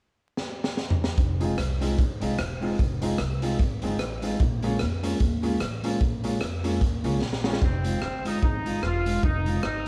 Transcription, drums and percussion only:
0.37 snare
0.64 snare
0.77 snare
0.90 floor tom
1.04 snare
1.17 kick, closed hi-hat
1.41 closed hi-hat
1.58 cross-stick, closed hi-hat
1.81 closed hi-hat
1.98 kick, closed hi-hat
2.21 closed hi-hat
2.38 cross-stick, closed hi-hat
2.62 open hi-hat
2.79 kick, closed hi-hat
3.02 closed hi-hat
3.18 cross-stick, closed hi-hat
3.42 closed hi-hat
3.59 kick, closed hi-hat
3.82 closed hi-hat
3.99 cross-stick, closed hi-hat
4.22 closed hi-hat
4.39 kick, closed hi-hat
4.63 closed hi-hat
4.79 cross-stick, closed hi-hat
5.04 closed hi-hat
5.20 kick, closed hi-hat
5.43 closed hi-hat
5.60 cross-stick, closed hi-hat
5.84 closed hi-hat
6.00 kick, closed hi-hat
6.24 closed hi-hat
6.41 cross-stick, closed hi-hat
6.64 closed hi-hat
6.81 kick, closed hi-hat
7.04 closed hi-hat
7.22 snare
7.33 snare
7.44 snare
7.53 snare
7.62 kick
7.84 closed hi-hat
8.02 cross-stick
8.25 closed hi-hat
8.43 kick
8.66 closed hi-hat
8.83 cross-stick
9.06 closed hi-hat
9.23 kick
9.46 closed hi-hat
9.63 cross-stick

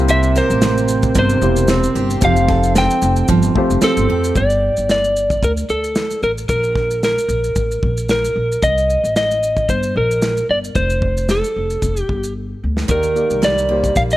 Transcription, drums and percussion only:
0.08 shaker
0.23 shaker
0.36 snare, shaker
0.50 shaker
0.62 snare, shaker
0.78 shaker
0.88 shaker
1.03 kick, shaker
1.15 kick, shaker
1.29 shaker
1.42 shaker
1.56 shaker
1.68 snare, shaker
1.84 shaker
1.96 shaker
2.10 shaker
2.21 kick, shaker
2.36 shaker
2.48 kick, snare
2.63 shaker
2.75 snare, shaker
2.91 shaker
3.02 shaker
3.16 shaker
3.28 kick, shaker
3.43 shaker
3.56 kick
3.70 shaker
3.81 snare, shaker
3.97 shaker
4.24 shaker
4.35 kick, shaker
4.50 shaker
4.77 shaker
4.89 snare, shaker
5.04 shaker
5.16 shaker
5.30 kick, shaker
5.43 kick, shaker
5.57 shaker
5.69 shaker
5.84 shaker
5.95 snare, shaker
6.11 shaker
6.23 shaker
6.38 shaker
6.49 kick, shaker
6.63 shaker
6.75 kick, snare
6.91 shaker
7.03 snare, shaker
7.18 shaker
7.29 shaker
7.44 shaker
7.56 kick, shaker
7.71 shaker
7.83 kick
7.97 shaker
8.09 snare, shaker
8.25 shaker
8.52 shaker
8.63 kick, shaker
8.78 shaker
8.90 shaker
9.05 shaker
9.16 snare, shaker
9.31 shaker
9.43 shaker
9.57 kick, shaker
9.69 kick, shaker
9.83 shaker
10.11 shaker
10.22 snare, shaker
10.37 shaker
10.64 shaker
10.75 kick, shaker
10.90 shaker
11.02 kick
11.17 shaker
11.29 snare, shaker
11.44 shaker
11.70 shaker
11.82 kick, shaker
11.97 shaker
12.09 kick
12.24 shaker
12.77 snare
12.89 kick, shaker
13.03 shaker
13.16 shaker
13.30 shaker
13.43 snare, shaker
13.58 shaker
13.84 kick, shaker
13.96 kick, shaker
14.11 shaker

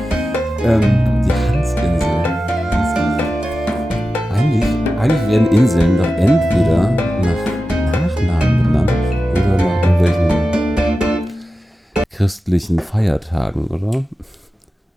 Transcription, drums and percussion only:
0.11 cowbell, high conga
0.34 cowbell, high conga, claves
0.59 high conga
0.82 cowbell, high conga, claves
1.06 high conga
1.30 cowbell
1.53 high conga, claves
1.77 cowbell, high conga
2.01 cowbell, high conga
2.24 cowbell, high conga, low conga, claves
2.49 cowbell, high conga
2.72 cowbell, high conga
2.96 high conga
3.19 cowbell, high conga, claves
3.44 high conga
3.67 cowbell, high conga
3.91 cowbell, high conga
4.15 cowbell, high conga, claves
4.39 high conga
4.62 cowbell, high conga, claves
4.86 high bongo, high conga
5.10 cowbell, high conga
5.33 high conga, claves
5.57 cowbell, high conga
5.81 cowbell, high conga
6.04 cowbell, high conga, low conga, claves
6.28 cowbell, high conga
6.51 cowbell, high conga
6.75 high conga
6.98 cowbell, high conga, claves
7.22 high conga
7.46 cowbell, high conga
7.70 cowbell, high conga
7.93 cowbell, high conga, claves
8.18 high conga
8.41 cowbell, high conga, claves
8.65 high conga
8.88 cowbell
9.12 high conga, claves
9.36 cowbell, high conga
9.60 cowbell, high conga
9.83 cowbell, high conga, low conga, claves
10.07 cowbell, high conga, low conga
10.31 cowbell, high conga
10.54 high conga
10.77 cowbell, high conga, claves
11.01 cowbell, high conga, claves
11.96 cowbell, high conga, claves

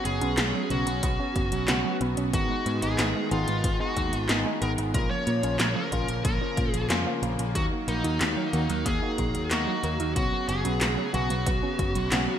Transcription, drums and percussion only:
0.05 closed hi-hat
0.21 closed hi-hat
0.38 snare, clap, closed hi-hat
0.70 closed hi-hat
0.87 closed hi-hat
1.03 kick, closed hi-hat
1.36 kick, closed hi-hat
1.52 closed hi-hat
1.68 snare, clap, closed hi-hat
2.01 closed hi-hat
2.17 closed hi-hat
2.33 kick, closed hi-hat
2.66 closed hi-hat
2.82 closed hi-hat
2.99 snare, clap, closed hi-hat
3.31 closed hi-hat
3.48 closed hi-hat
3.64 kick, closed hi-hat
3.97 kick, closed hi-hat
4.13 closed hi-hat
4.29 snare, clap, closed hi-hat
4.62 closed hi-hat
4.78 closed hi-hat
4.94 kick, closed hi-hat
5.27 closed hi-hat
5.43 closed hi-hat
5.60 snare, clap, closed hi-hat
5.92 kick, closed hi-hat
6.08 closed hi-hat
6.25 kick, closed hi-hat
6.57 kick, closed hi-hat
6.74 closed hi-hat
6.90 snare, clap, closed hi-hat
7.23 closed hi-hat
7.39 closed hi-hat
7.55 kick, closed hi-hat
7.88 closed hi-hat
8.04 closed hi-hat
8.21 snare, clap, closed hi-hat
8.53 closed hi-hat
8.70 closed hi-hat
8.86 kick, closed hi-hat
9.18 kick, closed hi-hat
9.35 closed hi-hat
9.51 snare, clap, closed hi-hat
9.84 closed hi-hat
10.00 closed hi-hat
10.16 kick, closed hi-hat
10.49 closed hi-hat
10.65 closed hi-hat
10.81 snare, clap, closed hi-hat
11.14 closed hi-hat
11.30 closed hi-hat
11.46 kick, closed hi-hat
11.79 kick, closed hi-hat
11.95 closed hi-hat
12.12 snare, clap, closed hi-hat

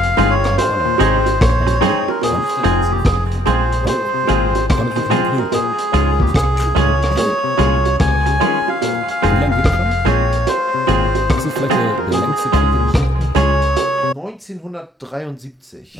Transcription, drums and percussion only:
0.03 closed hi-hat
0.17 closed hi-hat, low bongo
0.44 cross-stick, closed hi-hat
0.58 closed hi-hat, high bongo
0.98 closed hi-hat, high bongo
1.26 closed hi-hat, high bongo
1.41 kick, cross-stick, closed hi-hat
1.67 closed hi-hat, high bongo
1.82 closed hi-hat, low bongo
2.08 high bongo
2.22 closed hi-hat, high bongo
2.49 closed hi-hat
2.64 closed hi-hat, high bongo
3.05 kick, cross-stick, closed hi-hat
3.32 closed hi-hat
3.46 closed hi-hat, low bongo
3.72 closed hi-hat
3.87 closed hi-hat, high bongo
4.27 closed hi-hat, high bongo
4.55 closed hi-hat, high bongo
4.70 kick, cross-stick, closed hi-hat
4.96 closed hi-hat, high bongo
5.11 closed hi-hat, low bongo
5.38 high bongo
5.52 closed hi-hat, high bongo
5.78 closed hi-hat
5.94 closed hi-hat, high bongo
6.20 kick
6.34 kick, cross-stick, closed hi-hat
6.61 closed hi-hat
6.76 closed hi-hat, low bongo
7.02 cross-stick, closed hi-hat
7.17 closed hi-hat, high bongo
7.58 closed hi-hat, high bongo
7.85 closed hi-hat, high bongo
8.00 kick, cross-stick, closed hi-hat
8.26 closed hi-hat, high bongo
8.41 closed hi-hat, low bongo
8.68 high bongo
8.82 closed hi-hat, high bongo
9.08 closed hi-hat
9.23 closed hi-hat, high bongo
9.64 kick, cross-stick, closed hi-hat
9.91 closed hi-hat
10.05 closed hi-hat, low bongo
10.33 closed hi-hat
10.47 closed hi-hat, high bongo
10.87 closed hi-hat, high bongo
11.15 closed hi-hat, high bongo
11.30 kick, cross-stick, closed hi-hat
11.56 closed hi-hat, high bongo
11.71 closed hi-hat, low bongo
11.98 high bongo
12.11 closed hi-hat, high bongo
12.38 closed hi-hat
12.53 closed hi-hat
12.94 kick, cross-stick, closed hi-hat
13.21 closed hi-hat
13.35 closed hi-hat, low bongo
13.62 closed hi-hat
13.77 closed hi-hat, high bongo

